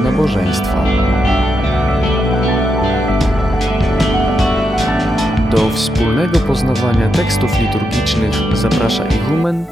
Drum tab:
HH |----------------|x-x-x-x-x-x-x-x-|x-x-x-x-x-x-x-x-|
SD |----------------|---oo----o--o---|----o----o--o---|
BD |----------------|o--o--o----o--o-|o--o--o----o--o-|